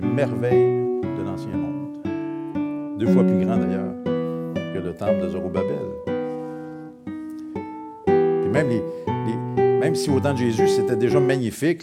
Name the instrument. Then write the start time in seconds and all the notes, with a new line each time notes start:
nylon-string guitar
0.01 B2 B3 D4
0.51 F#4
1.03 C#3 E4
1.53 D4
2.05 D3 E4
2.55 D4
3.06 F#3 C#4
3.56 B3
4.06 E3 B3 B4
4.56 D5
5.06 G3 C#5
5.57 B4
6.07 D#3 B3 B4
7.07 D#4
7.55 A4
8.07 E3 B3 G4
8.55 B4
9.07 B2 A4
9.57 G4
10.08 G2 A4
10.58 G4
11.11 C#3 F#4